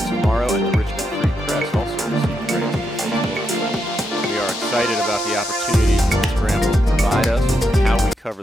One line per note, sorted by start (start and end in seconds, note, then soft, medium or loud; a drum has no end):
0.00 0.18 F3 loud
0.00 0.18 G3 medium
0.00 0.18 A#3 loud
0.00 4.70 F4 medium
0.00 1.72 C5 medium
0.00 1.70 G5 medium
0.00 4.70 A#5 medium
0.00 riser medium
0.11 0.20 G1 medium
0.11 0.35 F3 medium
0.11 0.35 F4 medium
0.11 0.16 F4 loud
0.11 0.35 F5 medium
0.24 0.31 A4 medium
0.24 kick loud
0.36 0.45 G1 medium
0.36 0.44 G4 medium
0.49 0.58 G1 loud
0.49 0.72 G3 medium
0.49 0.72 G4 loud
0.49 0.60 G4 medium
0.49 0.72 G5 medium
0.49 open hi-hat loud
0.61 0.70 G1 medium
0.61 0.72 A#4 loud
0.74 0.78 G4 medium
0.74 kick loud
0.74 claves soft
0.86 0.95 G1 medium
0.86 1.02 F3 medium
0.86 1.02 F4 medium
0.86 0.91 A#4 medium
0.86 1.02 F5 medium
0.99 1.08 G1 loud
0.99 1.06 D5 medium
0.99 open hi-hat loud
1.11 1.20 G2 medium
1.11 1.27 D3 medium
1.11 1.27 D4 medium
1.11 1.16 F4 loud
1.11 1.27 D5 medium
1.24 1.31 A4 medium
1.24 kick loud
1.36 1.45 G1 medium
1.36 1.60 D3 medium
1.36 1.60 D4 medium
1.36 1.44 G4 medium
1.36 1.60 D5 medium
1.49 1.58 G1 medium
1.49 1.60 G4 medium
1.49 open hi-hat loud
1.61 1.70 G1 medium
1.61 1.72 A#4 loud
1.61 claves medium
1.74 1.97 F3 medium
1.74 1.97 F4 medium
1.74 1.78 G4 medium
1.74 4.71 D5 medium
1.74 1.97 F5 medium
1.74 4.71 A5 medium
1.74 kick loud
1.87 1.95 A#1 medium
1.87 1.94 G4 medium
1.99 2.08 A#1 loud
1.99 2.72 D3 medium
1.99 2.72 A3 medium
1.99 2.72 A#3 medium
1.99 2.03 G5 medium
1.99 open hi-hat loud
2.11 2.20 A#1 medium
2.11 2.35 D3 medium
2.11 2.35 D4 medium
2.11 2.16 F4 medium
2.11 2.35 D5 medium
2.24 2.31 A4 medium
2.24 kick loud
2.37 2.45 A#1 medium
2.37 2.44 G4 medium
2.49 2.58 A#1 loud
2.49 2.72 F3 medium
2.49 2.72 F4 medium
2.49 2.60 G4 medium
2.49 2.72 F5 medium
2.49 open hi-hat loud
2.49 claves soft
2.61 2.70 A#1 loud
2.61 2.72 A#4 loud
2.74 2.97 F3 medium
2.74 2.97 F4 loud
2.74 2.78 G4 medium
2.74 2.97 F5 medium
2.74 kick loud
2.87 2.95 A#1 medium
2.87 2.94 G4 medium
2.99 3.08 A#1 loud
2.99 3.72 D3 medium
2.99 3.72 A3 medium
2.99 3.72 A#3 medium
2.99 3.03 G5 medium
2.99 open hi-hat loud
3.11 3.20 A#2 medium
3.11 3.35 D3 medium
3.11 3.35 D4 medium
3.11 3.16 F4 medium
3.11 3.35 D5 medium
3.24 3.31 A4 medium
3.24 kick loud
3.37 3.45 A#1 medium
3.37 3.44 G4 medium
3.37 claves medium
3.49 3.58 A#1 loud
3.49 3.72 F3 medium
3.49 3.72 F4 medium
3.49 3.60 G4 medium
3.49 3.72 F5 medium
3.49 open hi-hat loud
3.62 3.70 A#1 medium
3.62 3.72 A#4 medium
3.74 3.97 F3 medium
3.74 3.97 F4 loud
3.74 3.78 G4 loud
3.74 3.97 F5 medium
3.74 kick loud
3.87 3.95 A#1 medium
3.87 3.94 G4 medium
3.99 4.08 A#1 loud
3.99 4.22 D3 medium
3.99 4.22 A3 medium
3.99 4.22 A#3 loud
3.99 4.03 G5 medium
3.99 kick loud
3.99 open hi-hat loud
4.11 4.20 A#1 medium
4.11 4.22 D3 medium
4.11 4.22 D4 loud
4.11 4.16 F4 loud
4.11 4.22 D5 medium
4.24 4.47 F3 medium
4.24 4.47 F4 loud
4.24 4.28 G4 loud
4.24 4.47 F5 loud
4.24 kick loud
4.24 claves soft
4.37 4.45 A#1 medium
4.37 4.44 G4 medium
4.49 4.58 A#1 loud
4.49 4.72 D3 medium
4.49 4.72 A3 medium
4.49 4.72 A#3 loud
4.49 4.53 G5 medium
4.49 kick loud
4.49 open hi-hat loud
4.62 4.70 A#1 loud
4.62 4.72 D3 medium
4.62 4.72 D4 medium
4.62 4.66 F4 loud
4.62 4.72 D5 medium
4.74 4.97 F3 medium
4.74 4.97 F4 loud
4.99 5.22 F3 medium
4.99 5.22 F4 loud
5.24 5.47 F3 medium
5.24 5.47 F4 loud
5.49 5.72 F3 medium
5.49 5.72 F4 loud
5.74 5.97 F3 medium
5.74 8.13 F4 medium
5.74 5.97 F4 loud
5.74 5.78 G4 loud
5.74 8.13 D5 medium
5.74 5.97 F5 loud
5.74 8.13 G5 medium
5.74 8.13 A#5 medium
5.74 kick loud
5.74 crash loud
5.74 sub drop medium
5.74 maracas medium
5.87 5.95 G1 medium
5.87 5.94 G4 medium
5.87 maracas soft
5.99 6.08 G1 loud
5.99 7.96 F3 medium
5.99 7.96 G3 medium
5.99 7.96 A#3 loud
5.99 6.03 G5 medium
5.99 open hi-hat loud
6.11 6.20 G1 medium
6.11 6.35 D3 medium
6.11 6.35 D4 loud
6.11 6.16 F4 medium
6.11 6.35 D5 medium
6.11 claves medium
6.11 maracas medium
6.23 6.31 A4 medium
6.23 finger snap loud
6.23 kick loud
6.23 maracas medium
6.36 6.45 G1 medium
6.36 6.44 G4 medium
6.36 maracas soft
6.49 6.58 G1 loud
6.49 6.72 F3 medium
6.49 6.72 F4 loud
6.49 6.60 G4 medium
6.49 6.72 F5 medium
6.49 open hi-hat loud
6.61 6.70 G1 medium
6.61 6.72 A#4 loud
6.61 maracas medium
6.73 6.78 G4 medium
6.73 kick loud
6.73 maracas medium
6.86 6.95 G1 medium
6.86 7.02 D#3 medium
6.86 7.02 D#4 medium
6.86 6.91 A#4 medium
6.86 7.02 D#5 medium
6.86 maracas soft
6.99 7.08 G1 loud
6.99 7.06 D5 medium
6.99 open hi-hat loud
6.99 claves medium
7.11 7.20 G2 medium
7.11 7.27 C3 medium
7.11 7.27 C4 loud
7.11 7.16 F4 loud
7.11 7.27 C5 medium
7.11 maracas medium
7.24 7.31 A4 medium
7.24 finger snap loud
7.24 kick loud
7.24 maracas medium
7.36 7.45 G1 medium
7.36 7.60 C3 medium
7.36 7.60 C4 medium
7.36 7.44 G4 medium
7.36 7.60 C5 loud
7.36 maracas soft
7.49 7.58 G1 loud
7.49 7.60 G4 medium
7.49 open hi-hat loud
7.62 7.70 G1 medium
7.62 7.72 A#4 loud
7.62 maracas medium
7.74 7.97 G3 medium
7.74 7.78 G4 loud
7.74 7.97 G4 loud
7.74 7.97 G5 loud
7.74 kick loud
7.74 maracas medium
7.86 7.95 G1 medium
7.86 7.94 G4 medium
7.86 claves medium
7.86 maracas soft
7.99 8.08 G1 loud
7.99 8.13 F3 loud
7.99 8.13 G3 medium
7.99 8.13 A#3 loud
7.99 8.03 G5 medium
7.99 open hi-hat loud